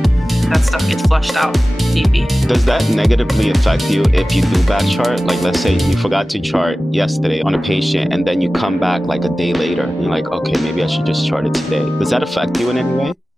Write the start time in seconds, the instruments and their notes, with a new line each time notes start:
0.04 fingered electric bass A#1, tine electric piano F3 A#3 C4 D4 A4, clean electric guitar F3 C4 D4 A4, kick, closed hi-hat
0.29 fingered electric bass A#1, open hi-hat
0.42 fingered electric bass A#2, tine electric piano F3 A#3 C4 D4 A4, clean electric guitar C4 D4 A4, closed hi-hat
0.55 fingered electric bass D2, clean electric guitar C4 D4 A4, kick, snare, closed hi-hat
0.68 cross-stick, closed hi-hat
0.79 fingered electric bass G2, clean electric guitar F3 C4 D4 A4, tine electric piano F3 A#3 C4 D4 A4, open hi-hat
0.93 closed hi-hat
1.04 kick, closed hi-hat
1.17 tine electric piano F3 A#3 C4 D4 A4
1.28 clean electric guitar F3 C4 D4 A4, cross-stick, open hi-hat
1.42 tine electric piano F3 A#3 C4 D4 A4, closed hi-hat
1.54 clean electric guitar C4 D4 A4, kick, snare, closed hi-hat
1.67 tine electric piano F3 A#3 C4 D4 A4
1.78 fingered electric bass A#1, clean electric guitar F3 C4 D4 A4, open hi-hat
1.92 clean electric guitar C4 D4 A4, closed hi-hat
2.04 fingered electric bass C2, tine electric piano D#3 A#3 C4 D4 G4, clean electric guitar G3 D4 D#4 A#4, kick, closed hi-hat
2.29 fingered electric bass C2, open hi-hat
2.42 fingered electric bass C3, tine electric piano D#3 A#3 C4 D4 G4, clean electric guitar D4 D#4 A#4, closed hi-hat
2.54 fingered electric bass D#2, clean electric guitar G3 D4 D#4, kick, snare, closed hi-hat
2.68 cross-stick, closed hi-hat
2.78 fingered electric bass A2, tine electric piano D#3 A#3 C4 G4 D5, clean electric guitar G3 D4 D#4 A#4, open hi-hat
2.93 closed hi-hat
3.05 fingered electric bass C2, kick, closed hi-hat
3.17 tine electric piano D#3 A#3 C4 D4 G4
3.28 fingered electric bass C2, clean electric guitar G3 D4 D#4 A#4, cross-stick, open hi-hat
3.42 tine electric piano D#3 A#3 C4 D4 G4, clean electric guitar D4 D#4 A#4, closed hi-hat
3.54 clean electric guitar G3 D4 D#4 A#4, kick, snare, closed hi-hat
3.67 fingered electric bass C2, tine electric piano D#3 A#3 C4 G4 D5, clean electric guitar D4 D#4 A#4
3.78 clean electric guitar G3 D4 D#4 A#4, open hi-hat
3.91 clean electric guitar D4 D#4 A#4, closed hi-hat
4.04 fingered electric bass A#1, clean electric guitar F3 C4 D4 A4, tine electric piano F3 A#3 C4 D4 A4, kick, closed hi-hat
4.18 cross-stick, closed hi-hat
4.29 fingered electric bass A#1, open hi-hat
4.41 fingered electric bass A#2, tine electric piano F3 A#3 C4 D4 A4, clean electric guitar C4 D4 A4, snare, closed hi-hat
4.55 clean electric guitar C4 D4 A4, kick, snare, closed hi-hat
4.68 cross-stick, closed hi-hat
4.79 fingered electric bass G2, clean electric guitar F3 C4 D4 A4, tine electric piano F3 A#3 C4 D4 A4, open hi-hat
4.93 closed hi-hat
5.05 closed hi-hat
5.17 tine electric piano F3 A#3 C4 D4 A4, closed hi-hat
5.28 clean electric guitar F3 C4 D4 A4, tine electric piano F3 A#3 C4 D4 A4, cross-stick, open hi-hat
5.42 clean electric guitar C4 D4 A4, closed hi-hat
5.54 clean electric guitar F3 C4 D4 A4, muted fingered electric bass stroke, snare, closed hi-hat
5.67 fingered electric bass F2, tine electric piano F3 A#3 C4 D4 A4, closed hi-hat
5.78 fingered electric bass F1, clean electric guitar F3 C4 D4 A4, open hi-hat
5.92 fingered electric bass A#2, clean electric guitar C4 D4 A4, closed hi-hat
6.03 clean electric guitar D#3 A#3 D4, tine electric piano D#3 A#3 C4 D4 G4, violin section A#3 C4 D5
6.07 clean electric guitar G4
6.42 tine electric piano D#3 A#3 C4 D4 G4
6.54 snare
6.79 tine electric piano D#3 A#3 C4 D4 G4
7.04 clean electric guitar D#3 A#3 D4 G4
7.17 tine electric piano D#3 A#3 C4 D4 G4
7.28 clean electric guitar A#3 D4 G4
7.42 tine electric piano D#3 A#3 C4 D4 G4
7.55 snare
7.67 tine electric piano D#3 A#3 C4 D4 G4
8.04 clean electric guitar F3 C4 D4 A4, tine electric piano F3 A#3 C4 D4 A4, violin section C4 A4
8.42 tine electric piano F3 A#3 C4 D4 A4
8.55 snare
8.78 tine electric piano F3 A#3 C4 D4 A4, clean electric guitar C4 D4 A4
9.03 clean electric guitar F3 C4 D4
9.07 clean electric guitar A4
9.17 tine electric piano F3 A#3 C4 D4 A4
9.42 tine electric piano F3 A#3 C4 D4 A4
9.55 snare
9.67 tine electric piano F3 A#3 C4 D4 A4
10.03 tine electric piano D#3 A#3 C4 D4 G4, clean electric guitar G3 D4 D#4, horn section G4
10.07 clean electric guitar A#4
10.29 horn section C5
10.42 tine electric piano D#3 A#3 C4 D4 G4
10.54 horn section A#4, snare
10.79 tine electric piano D#3 A#3 C4 D4 G4, horn section F4
11.04 clean electric guitar G3 D4 D#4 A#4
11.17 tine electric piano D#3 A#3 C4 D4 G4
11.28 clean electric guitar D4 D#4 A#4
11.42 tine electric piano D#3 A#3 C4 D4 G4, horn section D#4
11.55 snare
11.67 tine electric piano D#3 A#3 C4 G4 D5
12.03 clean electric guitar F3 C4 D4 A4, tine electric piano F3 A#3 C4 D4 A4, violin section A4
12.42 tine electric piano F3 A#3 C4 D4 A4
12.55 horn section C4, snare
12.79 tine electric piano F3 A#3 C4 D4 A4, clean electric guitar C4 D4 A4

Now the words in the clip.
and that stuff gets flushed out. Need be. Does that negatively affect you if you do back chart? Like, let's say you forgot to chart yesterday on a patient and then you come back like a day later and you're like, okay, maybe I should just chart it today. Does that affect you in any way?